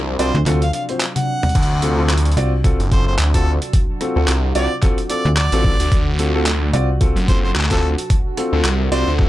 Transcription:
Already playing: C2 C3 F3 F#3 D4
0.19 C2 C4 F4 F#4 C5 D5, closed hi-hat
0.35 D2
0.46 D2 C4 F4 F#4 A4, clap, closed hi-hat
0.62 F5, closed hi-hat
0.73 F5, closed hi-hat
0.89 C4 F4 F#4 C5, closed hi-hat
1.00 clap, closed hi-hat
1.16 F#5, closed hi-hat, high tom
1.43 closed hi-hat, mid tom
1.49 closed hi-hat
1.55 D2 F#4, kick, closed hi-hat, crash
1.63 closed hi-hat
1.82 C4 F4 F#4 A4, closed hi-hat
1.98 C4 F4 F#4 A4
2.10 clap, closed hi-hat
2.17 closed hi-hat
2.25 closed hi-hat
2.32 closed hi-hat
2.37 C2 C4 F4 F#4 D5, closed hi-hat
2.64 C4 F4 F#4 A4, kick, closed hi-hat
2.80 F#1, closed hi-hat
2.92 C4 F4 F#4 A4 C5, kick, closed hi-hat
3.07 C5
3.19 D2, clap, closed hi-hat
3.34 C4 F4 F#4 A4, kick, closed hi-hat
3.62 closed hi-hat
3.73 kick, closed hi-hat
4.01 C4 F4 F#4 A4, cross-stick, closed hi-hat
4.16 D2 C4 F4 F#4 A4
4.28 C2, clap, closed hi-hat
4.55 C2 C4 F4 F#4 D5, closed hi-hat
4.82 C4 F4 F#4 A4, kick, clap, closed hi-hat
4.98 closed hi-hat
5.09 C4 F4 F#4 A4 D5, closed hi-hat
5.25 D2
5.37 D5, clap, closed hi-hat
5.52 A1 C4 F4 F#4 A4, closed hi-hat
5.64 kick
5.80 D2, closed hi-hat
5.92 D2, kick, closed hi-hat
6.19 C4 F4 F#4 A4, closed hi-hat
6.35 C4 F4 F#4 A4
6.46 clap, closed hi-hat
6.73 C2 C4 F4 F#4 D5, closed hi-hat
7.01 C4 F4 F#4 A4, kick, closed hi-hat
7.16 F#1, closed hi-hat
7.28 C4 F4 F#4 A4 C5, kick, closed hi-hat
7.44 C5
7.55 D2, clap
7.61 clap
7.65 clap
7.71 C4 F4 F#4 A4, kick, clap, closed hi-hat
7.74 clap
7.79 clap
7.98 closed hi-hat
8.10 kick, closed hi-hat
8.37 C4 F4 F#4 A4, cross-stick, closed hi-hat
8.53 D2 C4 F4 F#4 A4
8.64 C2, clap, closed hi-hat
8.91 C2 C4 F4 F#4 C5 D5, closed hi-hat
9.07 D2
9.19 C4 F4 F#4 A4, kick, clap

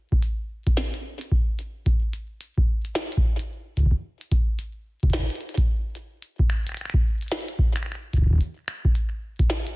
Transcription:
0.12 kick
0.23 closed hi-hat
0.67 kick, closed hi-hat
0.77 snare
0.94 closed hi-hat
1.21 closed hi-hat
1.32 kick
1.59 closed hi-hat
1.86 kick, closed hi-hat
2.13 closed hi-hat
2.41 closed hi-hat
2.58 kick
2.85 closed hi-hat
2.95 snare
3.12 closed hi-hat
3.17 kick
3.39 closed hi-hat
3.77 kick, closed hi-hat
3.80 kick
3.83 kick
3.85 kick
3.91 kick
4.21 closed hi-hat
4.32 kick, closed hi-hat
4.59 closed hi-hat
5.03 kick, closed hi-hat
5.10 kick, snare, closed hi-hat
5.19 kick, closed hi-hat
5.22 kick
5.30 closed hi-hat
5.35 closed hi-hat
5.41 closed hi-hat
5.49 closed hi-hat
5.58 kick, closed hi-hat
5.95 closed hi-hat
6.22 closed hi-hat
6.39 kick
6.50 finger snap
6.67 finger snap, closed hi-hat
6.69 finger snap
6.72 finger snap
6.74 finger snap
6.77 finger snap, closed hi-hat
6.81 finger snap
6.85 finger snap
6.90 finger snap
6.94 kick
7.21 closed hi-hat
7.28 snare, closed hi-hat
7.32 closed hi-hat
7.37 closed hi-hat
7.41 closed hi-hat
7.48 closed hi-hat
7.59 kick
7.76 finger snap, closed hi-hat
7.83 finger snap
7.86 finger snap
7.92 finger snap
7.95 finger snap
8.13 kick, closed hi-hat
8.18 kick
8.22 kick
8.26 kick
8.30 kick
8.33 kick
8.35 kick
8.38 kick, closed hi-hat
8.68 finger snap, closed hi-hat
8.85 kick
8.95 closed hi-hat
9.39 kick, closed hi-hat
9.50 snare
9.67 closed hi-hat

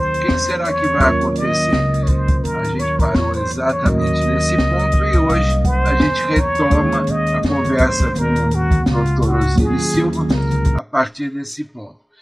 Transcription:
Already playing: D#2 F#3 A#3 C#4 F4 A#4 C5
0.14 closed hi-hat
0.28 E2, snare
0.48 closed hi-hat
0.65 C#5, closed hi-hat
0.84 closed hi-hat
0.97 D#2 F#3 A#3 C#4 F4, kick, closed hi-hat
1.03 A#4
1.21 closed hi-hat
1.36 D#5, closed hi-hat
1.55 closed hi-hat
1.72 C#2, snare
1.94 closed hi-hat
2.03 C#5, closed hi-hat
2.08 C5, kick
2.28 kick, closed hi-hat
2.43 D#2 A#4, closed hi-hat
2.64 closed hi-hat
2.79 C#5, closed hi-hat
2.99 A#4, kick, closed hi-hat
3.15 E2 C#5, snare
3.34 C5, closed hi-hat
3.51 closed hi-hat
3.69 C#5, closed hi-hat
3.84 D#2 F#3 A#3 C#4 F#4 D#5, kick, closed hi-hat
3.89 A#4
4.07 closed hi-hat
4.21 closed hi-hat
4.41 closed hi-hat
4.58 C#2, snare
4.79 closed hi-hat
4.92 D#5, kick, closed hi-hat
5.13 kick, closed hi-hat
5.29 C2 F5, closed hi-hat
5.50 closed hi-hat
5.65 C5 F#5, kick, closed hi-hat
5.85 closed hi-hat
6.00 E2 G#5, snare
6.19 closed hi-hat
6.36 C#5 A#5, kick, closed hi-hat
6.55 closed hi-hat
6.70 D#2 G#3 A#3 C#4 F5, kick, closed hi-hat, maracas
6.74 G#4
6.92 closed hi-hat, maracas
7.07 D#5, closed hi-hat, low conga, maracas
7.27 closed hi-hat, maracas
7.43 F2 C#5, snare, maracas
7.65 closed hi-hat, high conga, maracas
7.78 kick, closed hi-hat, low conga, maracas
7.82 C5
8.00 kick, closed hi-hat, high conga, maracas
8.15 D#2, closed hi-hat, maracas
8.19 A#4
8.36 closed hi-hat, maracas
8.51 F#4, closed hi-hat, maracas
8.71 kick, closed hi-hat, high conga, maracas
8.86 C#2 F4, snare, maracas
9.06 closed hi-hat, maracas
9.22 closed hi-hat, low conga, maracas
9.27 F#4
9.41 closed hi-hat, maracas
9.55 D#2 F#3 A#3 C#4 F4, kick, closed hi-hat, maracas
9.60 G#4
9.79 closed hi-hat, maracas
9.93 closed hi-hat, low conga, maracas
10.13 closed hi-hat, maracas
10.29 C#2 A#4, snare, maracas
10.51 closed hi-hat, high conga, maracas
10.65 kick, closed hi-hat, low conga, maracas

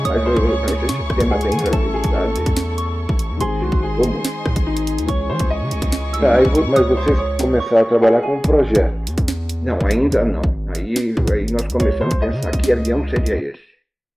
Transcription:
Already playing: E3 G#3 C#4 E4 G#4 C#5 C#6
0.05 C#2 C#5 D#6, closed hi-hat
0.26 C5
0.36 C#2, kick
0.47 C#5
0.68 snare, closed hi-hat
0.89 C#3 C#6, snare, closed hi-hat
0.99 C#2
1.10 C#2, kick, cross-stick
1.20 C#2, kick, closed hi-hat
1.31 G#4 F#5
1.41 closed hi-hat
1.52 E3 G#5, closed hi-hat
1.59 C#2, closed hi-hat
1.66 E3, closed hi-hat
1.72 A1 A3 C#4 A4 A5, kick, closed hi-hat
1.76 A4
1.94 G#4
2.04 A1, kick, closed hi-hat
2.15 A4
2.36 E2, closed hi-hat
2.46 E2, kick, closed hi-hat
2.56 snare, closed hi-hat
2.78 C#6, closed hi-hat
3.09 A1, kick
3.19 closed hi-hat
3.30 E2
3.37 G#1 D#3 G#3 G#4 C5 D#5 C6, closed hi-hat
3.42 C4 G#4
3.61 C2 F#4
3.72 G#1, kick
3.83 G#4
4.03 closed hi-hat
4.24 snare, closed hi-hat
4.46 G#2, kick, cross-stick
4.56 G#1, kick, closed hi-hat
4.67 D#4
4.77 closed hi-hat
4.87 closed hi-hat
4.98 D#2, closed hi-hat
5.05 C#2 E3 G#3 E4 C#5 C#6, kick, closed hi-hat
5.10 C#4 G#4
5.30 E3 C5
5.39 C#2, kick, closed hi-hat
5.50 D#5
5.61 C#3
5.71 C#2, closed hi-hat
5.82 C#2, kick, closed hi-hat
5.92 snare, closed hi-hat
6.13 E6, closed hi-hat
6.45 C#2, kick
6.55 closed hi-hat
6.66 C#3
6.76 C#2 C#5 D#6, closed hi-hat
6.97 C5
7.08 C#2, kick
7.18 C#5
7.39 snare, closed hi-hat
7.60 C#6
8.02 G#4 F#5
8.23 G#5
8.44 A1, kick, closed hi-hat
8.75 A1, kick, closed hi-hat
9.07 E2, closed hi-hat
9.18 E2, kick, closed hi-hat
9.28 snare, closed hi-hat
9.49 closed hi-hat
9.81 A1, kick
9.91 closed hi-hat
10.01 E2
10.12 G#1, closed hi-hat
10.33 C2
10.44 G#1, kick
10.75 closed hi-hat
10.96 snare, closed hi-hat
11.17 G#2, kick
11.27 G#1, kick, closed hi-hat
11.48 closed hi-hat
11.59 closed hi-hat
11.69 D#2, closed hi-hat
11.80 C#2 C#5, kick, closed hi-hat
12.01 E3 C5
12.11 C#2, kick, closed hi-hat
12.22 D#5
12.32 C#3
12.43 C#2, closed hi-hat
12.53 C#2, kick, closed hi-hat
12.64 snare, closed hi-hat
12.85 closed hi-hat
13.16 C#2, kick
13.26 closed hi-hat
13.37 C#3

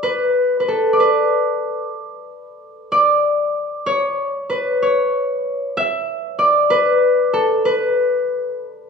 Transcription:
Already playing: D5
0.03 B4
0.60 B4
0.68 A4
0.93 D5
1.00 B4
2.92 D5
3.86 C#5
4.50 B4
4.82 C#5
5.77 E5
6.39 D5
6.70 B4
7.33 A4
7.65 B4

